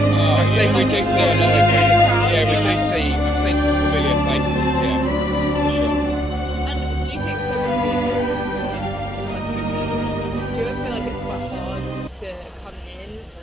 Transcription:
0.00 2.94 G#1 medium
0.00 2.94 G#3 medium
0.00 2.94 C4 medium
0.00 0.35 D4 loud
0.00 0.32 D5 loud
0.00 0.93 D#5 medium
0.35 0.91 C4 medium
0.35 0.93 C5 medium
0.92 2.46 F4 medium
0.92 1.96 C5 medium
0.92 2.46 F5 loud
1.97 2.47 D#5 medium
2.46 2.98 D#4 medium
2.46 2.98 D#5 medium
2.46 2.97 F5 medium
2.97 7.11 D2 medium
2.97 7.12 F#3 medium
2.97 7.12 C4 medium
2.97 4.54 D4 medium
2.97 4.55 D5 loud
2.97 3.50 F#5 medium
3.51 4.03 G5 medium
4.04 5.07 A5 medium
4.54 5.05 C4 medium
4.54 5.05 C5 medium
5.06 6.62 D4 medium
5.06 6.63 D5 medium
5.06 5.56 B5 medium
5.57 6.09 A5 medium
6.10 7.16 F#5 medium
7.15 11.48 G1 medium
7.15 11.48 G3 medium
7.15 8.69 B3 medium
7.15 9.24 D4 medium
7.15 8.70 B4 medium
7.15 7.67 G5 medium
7.67 8.20 F5 medium
8.20 8.73 G5 medium
8.73 9.28 G3 medium
8.73 9.27 G4 medium
8.73 9.28 F5 medium
9.27 10.37 A#3 medium
9.27 10.33 D#4 soft
9.27 10.36 A#4 medium
9.27 10.37 D#5 medium
10.36 11.52 B3 soft
10.36 11.48 D4 soft
10.36 11.52 B4 medium
10.36 10.93 G5 soft
10.93 11.51 F5 soft
11.52 12.08 C2 soft
11.52 12.08 G3 soft
11.52 12.08 C4 soft
11.52 12.08 D#4 soft
11.52 12.08 C5 medium
11.52 12.08 D#5 soft

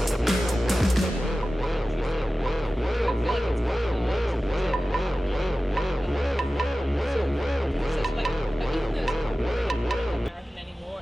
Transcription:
0.00 0.17 F1 loud
0.07 open hi-hat loud
0.18 0.99 A#1 loud
0.28 snare loud
0.28 clap medium
0.28 closed hi-hat medium
0.28 crash medium
0.49 closed hi-hat medium
0.69 snare medium
0.69 closed hi-hat medium
0.69 crash soft
0.80 kick medium
0.80 snare medium
0.90 closed hi-hat medium
0.97 snare loud
1.01 1.09 D#2 loud
1.01 closed hi-hat soft
1.11 2.74 D#1 medium
1.43 low woodblock medium
1.63 low woodblock medium
2.46 low woodblock soft
2.76 4.40 A#1 medium
3.08 low woodblock medium
3.29 low woodblock medium
4.42 6.05 F#1 medium
4.73 low woodblock medium
4.94 low woodblock medium
5.77 low woodblock medium
6.07 7.71 C#2 medium
6.39 low woodblock medium
6.60 low woodblock medium
7.73 9.36 D#1 medium
8.04 low woodblock medium
8.25 low woodblock medium
9.08 low woodblock medium
9.38 10.28 A#1 medium
9.70 low woodblock medium
9.91 low woodblock medium

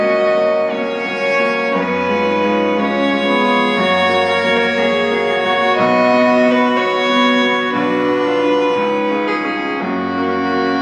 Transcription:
0.00 1.76 C#2 medium
0.00 0.02 A#3 medium
0.00 0.33 A#3 soft
0.00 0.66 C#4 medium
0.00 0.03 F#4 medium
0.00 0.73 F#4 medium
0.00 0.34 F#4 soft
0.00 0.03 C#5 medium
0.00 0.34 C#5 medium
0.00 0.73 D#5 loud
0.37 0.68 A#3 soft
0.37 0.68 F#4 medium
0.37 0.68 C#5 medium
0.71 1.78 A#3 medium
0.71 1.03 A#3 soft
0.71 1.72 C#4 medium
0.71 1.03 F#4 soft
0.71 1.74 C#5 loud
0.71 1.03 C#5 medium
1.06 1.36 A#3 medium
1.06 1.37 F#4 medium
1.06 1.37 C#5 medium
1.39 1.71 A#3 medium
1.39 1.71 F#4 medium
1.39 1.71 C#5 medium
1.74 2.08 F#2 medium
1.74 2.27 B3 medium
1.74 2.76 C#4 medium
1.74 2.81 B4 loud
2.08 2.40 G#3 medium
2.08 2.40 F4 medium
2.08 2.40 C#5 medium
2.28 2.80 D#4 medium
2.44 2.74 G#3 medium
2.44 2.75 F4 medium
2.44 2.75 C#5 medium
2.77 3.07 G#3 medium
2.77 3.27 C#4 medium
2.77 3.08 F4 medium
2.77 3.08 C#5 medium
2.77 5.77 C#5 loud
3.11 3.41 G#3 medium
3.11 3.41 F4 medium
3.11 3.41 C#5 medium
3.27 3.76 B3 medium
3.27 3.79 G#4 medium
3.43 3.74 G#3 medium
3.43 3.74 F4 medium
3.43 3.74 C#5 medium
3.76 4.09 F#2 medium
3.76 5.73 A#3 medium
3.76 4.29 F#4 medium
4.09 4.40 A#3 medium
4.09 4.40 F#4 medium
4.09 4.41 C#5 medium
4.28 4.79 A#4 loud
4.44 4.75 A#3 medium
4.44 4.75 F#4 medium
4.44 4.75 C#5 medium
4.78 5.08 A#3 medium
4.78 5.08 F#4 medium
4.78 5.32 G#4 loud
4.78 5.08 C#5 medium
5.11 5.41 A#3 medium
5.11 5.41 F#4 medium
5.11 5.42 C#5 medium
5.30 7.74 F#4 loud
5.45 5.74 A#3 medium
5.45 5.74 F#4 medium
5.45 5.75 C#5 medium
5.77 6.10 B1 loud
5.77 6.73 B3 loud
5.77 6.53 D#5 loud
6.12 6.41 B3 medium
6.12 6.41 F#4 medium
6.12 6.41 B4 medium
6.44 6.73 B3 medium
6.44 6.74 F#4 medium
6.44 6.74 B4 medium
6.51 6.78 B4 loud
6.74 7.71 B3 medium
6.74 7.06 B3 medium
6.74 7.06 F#4 medium
6.74 7.06 B4 medium
6.74 7.73 C#5 loud
7.09 7.38 B3 medium
7.09 7.39 F#4 medium
7.09 7.39 B4 medium
7.42 7.71 B3 medium
7.42 7.71 F#4 medium
7.42 7.72 B4 medium
7.73 8.06 B1 medium
7.73 8.73 D4 medium
7.73 8.27 F#4 loud
7.73 9.29 B4 loud
8.08 8.38 D4 medium
8.08 8.38 F#4 medium
8.08 8.39 B4 medium
8.25 8.78 F4 medium
8.41 8.72 D4 medium
8.41 8.72 F#4 medium
8.41 8.72 B4 medium
8.74 9.09 C#2 medium
8.74 9.82 C#4 medium
8.74 9.81 D#4 medium
9.10 9.42 C#4 medium
9.10 9.42 F4 medium
9.10 9.43 G#4 medium
9.27 9.82 G#4 medium
9.44 9.77 C#4 medium
9.44 9.77 F4 medium
9.44 9.77 G#4 medium
9.80 10.16 F#2 medium
9.80 10.82 A#3 medium
9.80 10.82 C#4 medium
9.80 10.82 F#4 medium
10.17 10.49 C#4 soft
10.17 10.49 F#4 soft
10.17 10.50 A#4 soft
10.52 10.82 C#4 soft
10.52 10.82 F#4 soft
10.52 10.82 A#4 soft

